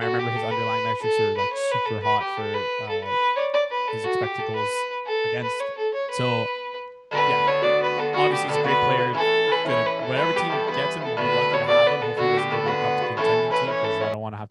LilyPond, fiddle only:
\new Staff \with { instrumentName = "Fiddle" } { \time 6/8 \key b \minor \tempo 4. = 119 fis'8 g'8 a'8 b'4~ b'32 r16. | a'4 b'8 cis''8 b'8 a'8 | b'8 g'8 a'8 b'4 a'8 | b'8.~ b'32 d''32 cis''8 d''8 b'8 a'8 |
fis'8 g'8 a'8 b'4~ b'32 r16. | a'4 b'8 cis''8 a'8 cis''8 | b'2 r4 | b'4 cis''8 d''8 b'8 a'8 |
fis'8 g'8 a'8 b'4~ b'32 r16. | a'4 b'8 cis''8 b'8 a'8 | b'8 g'8 a'8 b'4 a'8 | b'4 cis''8 d''8 b'8 a'8 |
fis'8 g'8 a'8 b'4~ b'32 r16. | a'4 b'8 cis''8 a'8 cis''8 | }